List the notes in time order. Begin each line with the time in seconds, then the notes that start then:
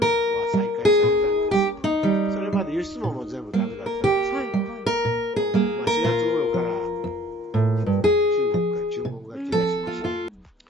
Already playing: A#3
0.02 D#3 A#4
0.54 G3
0.85 G#4
1.03 A#2
1.51 G3 G4
1.84 D#4
2.03 D#3 G3
2.53 G3
3.04 A#2
3.53 G3 A#3
3.86 A#4
4.04 D#3 G4
4.54 G3
4.86 A#4
5.05 A#2
5.36 G#4
5.54 G3 A#3
5.87 A#4
6.04 A#2 F4
6.54 F3
7.04 F2
7.54 A2
7.86 G2
8.04 F2 G#4
8.54 F3
9.05 C3
9.52 F3 A4
9.87 F4
10.04 F2 F4